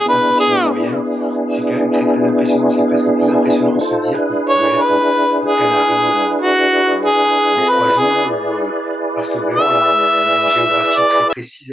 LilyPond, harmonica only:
\new Staff \with { instrumentName = "Harmonica" } { \time 12/8 \key e \mixolydian \tempo 4. = 63 b'8 gis'8 r1 r4 | r4 cis''8 b'4 gis'4. fis'4 gis'4 | b'8 gis'8 r2 e''2~ e''16 d''8 r16 | }